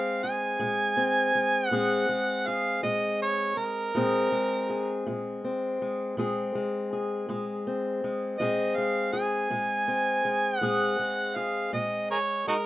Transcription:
Already playing: steel-string acoustic guitar A#2 G#3 C4 G#4, harmonica F5
0.23 steel-string acoustic guitar G#4, harmonica G#5
0.59 steel-string acoustic guitar A#2 G#3
0.97 steel-string acoustic guitar C4
1.35 steel-string acoustic guitar G#3
1.67 steel-string acoustic guitar A#2, harmonica F#5
1.72 steel-string acoustic guitar G#3 C4 G#4
2.09 steel-string acoustic guitar G#3
2.47 steel-string acoustic guitar G#4, harmonica F5
2.83 steel-string acoustic guitar A#2 G#3, harmonica D#5
3.22 harmonica C#5
3.57 steel-string acoustic guitar G#3, harmonica A#4
3.95 steel-string acoustic guitar A#2 G#3 C4 G#4
4.32 steel-string acoustic guitar G#3
4.70 steel-string acoustic guitar G#4
5.07 steel-string acoustic guitar A#2 G#3
5.44 steel-string acoustic guitar C4
5.82 steel-string acoustic guitar G#3
6.17 steel-string acoustic guitar A#2 G#3 C4 G#4
6.55 steel-string acoustic guitar G#3
6.93 steel-string acoustic guitar G#4
7.29 steel-string acoustic guitar A#2 G#3
7.67 steel-string acoustic guitar C4
8.04 steel-string acoustic guitar G#3
8.38 steel-string acoustic guitar A#2 G#3 C4 G#4, harmonica D#5
8.76 steel-string acoustic guitar G#3, harmonica F5
9.13 steel-string acoustic guitar G#4, harmonica G#5
9.50 steel-string acoustic guitar A#2 G#3
9.88 steel-string acoustic guitar C4
10.25 steel-string acoustic guitar G#3
10.58 steel-string acoustic guitar A#2 G#3, harmonica F#5
10.62 steel-string acoustic guitar C4 G#4
10.99 steel-string acoustic guitar G#3
11.36 steel-string acoustic guitar G#4, harmonica F5
11.73 steel-string acoustic guitar A#2 G#3, harmonica D#5
12.11 harmonica G#4 A#4 C#5
12.47 steel-string acoustic guitar G#3, harmonica D#4 F#4 A#4

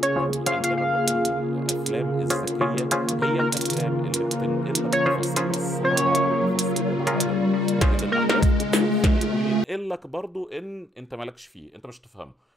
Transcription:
Already playing: analog synth pad C#3 A#3 F4 G#4, riser
0.03 analog synth lead C#5, closed hi-hat
0.16 clav C#4 F4 G#4 C5
0.33 closed hi-hat
0.46 clav C#4 F4 G#4 C5, analog synth lead F5, closed hi-hat
0.64 analog synth lead F5, closed hi-hat
0.77 analog synth lead F5
1.08 closed hi-hat
1.25 closed hi-hat
1.69 closed hi-hat
1.86 closed hi-hat
2.30 clav C#4 F4 G#4 C5, closed hi-hat
2.48 closed hi-hat
2.61 clav C#4 F4 G#4 C#5
2.78 closed hi-hat
2.91 clav C#4 F4 G#4 C5, analog synth pad A#4, closed hi-hat
3.09 closed hi-hat
3.22 analog synth lead A#4
3.39 analog synth lead A#4
3.52 closed hi-hat
3.57 closed hi-hat
3.61 closed hi-hat
3.65 closed hi-hat
3.70 closed hi-hat
3.73 closed hi-hat
3.77 closed hi-hat
3.80 closed hi-hat
4.14 closed hi-hat
4.31 closed hi-hat
4.75 closed hi-hat
4.93 analog synth lead C#5, closed hi-hat
5.06 clav C#4 F4 G#4 C5
5.23 closed hi-hat
5.36 clav C#4 F4 G#4 C5, closed hi-hat
5.54 closed hi-hat
5.84 analog synth lead C#5
5.97 closed hi-hat
6.15 closed hi-hat
6.59 closed hi-hat
6.76 closed hi-hat
7.07 clav C#4 F4 G#4 A#4, closed hi-hat
7.20 closed hi-hat
7.68 closed hi-hat
7.81 clav C#4 F4 G#4 C5, analog synth pad G#4, kick, snare, closed hi-hat
7.99 closed hi-hat
8.12 analog synth lead A#4
8.29 analog synth lead A#4, snare
8.43 kick, closed hi-hat
8.60 closed hi-hat
8.73 snare, shaker
9.04 kick, snare, closed hi-hat
9.21 closed hi-hat

